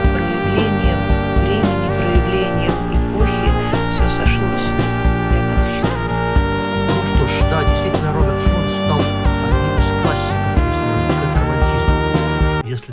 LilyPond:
<<
  \new Staff \with { instrumentName = "Trumpet" } { \time 4/4 \key g \phrygian \tempo 4 = 114 g'2. f'8 g'8~ | g'4. r8 g'8 aes'8 bes'8 g'8~ | g'2. bes'32 c''32 bes'16 bes'8~ | bes'2 d''4 r8 d''8~ |
d''4. bes'8 c''8 bes'8 f'8 g'8 | f'4. bes'2~ bes'8 | }
  \new Staff \with { instrumentName = "Clean electric guitar" } { \time 4/4 \key g \phrygian <g, bes d'>8 bes8 d'8 bes8 d'8 bes8 d'8 bes8 | bes,8 d'8 aes'8 d'8 aes'8 c'16 d'8. d'8 | bes,8 c'16 d'8. d'4 d'8 aes'8 d'8 | g,8 d'8 f'16 g'16 d'8 g'8 d'8 g'8 d'8 |
g,8 d'8 g'8 d'8 g'8 d'8 g'8 d'8 | ees8 ees'8 g'8 ees'8 g'8 ees'8 f'16 g'16 ees'8 | }
  \new Staff \with { instrumentName = "Overdriven electric guitar" } { \time 4/4 \key g \phrygian <g, d g bes d' g'>4 <g bes d' g'>8 <g bes d' g'>8 <g bes d' g'>4 <g bes d' g'>8 <g bes d' g'>8 | <bes, d f bes d'>4 <f bes d' aes'>8 <f bes d' aes'>8 <f bes d' aes'>4 <f bes d' aes'>8 <f bes d' aes'>8 | <bes, d f bes d'>4 <f bes d' aes'>8 <f bes d' aes'>8 <f bes d'>4 <f bes d' aes'>8 <f bes d' aes'>8 | <g, d g bes d' g'>4 <g bes d' g'>8 <g bes d' g'>8 <g bes d' g'>4 <g bes d' g'>8 <g bes d' g'>8 |
<g, d g bes d' g'>4 <g bes d' g'>8 <g bes d' g'>8 <g bes d' g'>4 <g bes d' g'>8 <g bes d' g'>8 | <ees f bes ees' g'>4 <f bes ees' g'>8 <bes ees' g'>8 <f bes ees' g'>4 <f bes ees' g'>8 <bes ees' g'>8 | }
  \new Staff \with { instrumentName = "Picked electric bass" } { \clef bass \time 4/4 \key g \phrygian g,,8 r16 g,,16 g,,8 g,,8 g,,8 g,,8 g,,8 g,,8 | bes,,8 r16 bes,,16 bes,,8 bes,,8 bes,,8 bes,,8 bes,,8 bes,,8 | bes,,8 r16 bes,,16 bes,,8 bes,,8 bes,,8 bes,,8 bes,,8 bes,,8 | g,,8 r16 g,,16 g,,8 g,,8 g,,8 g,,8 g,,8 g,,8 |
g,,8 r16 g,,16 g,,8 g,,8 g,,8 g,,8 g,,8 g,,8 | ees,8 r16 ees,16 ees,8 ees,8 ees,8 ees,8 ees,8 ees,8 | }
  \new DrumStaff \with { instrumentName = "Drums" } \drummode { \time 4/4 <hh bd>8 hh8 <hh sn>8 <hh bd>8 <hh bd>8 <hh bd>8 <hh sn>8 hho8 | <hh bd>8 hh8 <hh sn>8 <hh bd>8 <hh bd>8 <hh bd>8 <hh sn>8 <hho bd>8 | <hh bd>8 hh8 <hh sn>8 <hh bd>8 <hh bd>8 <hh bd>8 <hh sn>8 hho8 | <hh bd>8 hh8 <hh sn>8 <hh bd>8 <hh bd>8 <hh bd>8 <hh sn>8 <hho bd>8 |
<hh bd>8 hh8 <hh sn>8 <hh bd>8 <hh bd>8 <hh bd>8 <hh sn>8 hho8 | <hh bd>8 hh8 <hh sn>8 <hh bd>8 <hh bd>8 <hh bd>8 <hh sn>8 <hho bd>8 | }
>>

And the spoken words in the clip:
проявлением времени, проявлением эпохи. Все сошлось. Я так считаю. Ну что ж, да, действительно, Роберт Шуман стал одним из классиков, если можно сказать, романтизма если